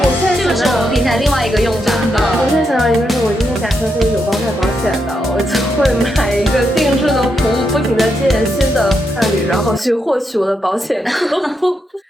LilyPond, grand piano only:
<<
  \new Staff \with { instrumentName = "Grand piano" } { \time 4/4 \key f \mixolydian \tempo 4 = 98 <c' f' g' a'>2.~ <c' f' g' a'>8 <ees' f' g' bes'>8~ | <ees' f' g' bes'>2.~ <ees' f' g' bes'>8 <c' f' g' bes'>8~ | <c' f' g' bes'>2~ <c' f' g' bes'>8 <c' f' g' bes'>4. | <c' d' f' a'>1 | }
  \new Staff \with { instrumentName = "Grand piano" } { \clef bass \time 4/4 \key f \mixolydian r2. r8 ees8~ | ees4 r2 r8 c8~ | c4 r2. | d4. r2 r8 | }
>>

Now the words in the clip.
我现在这个是想到我们平台另外一个用法我现在想到一个是我今天假设是个友邦卖保险的，我就会买一个定制的服务，不停的建新的伴侣，然后去获取我的保险客户。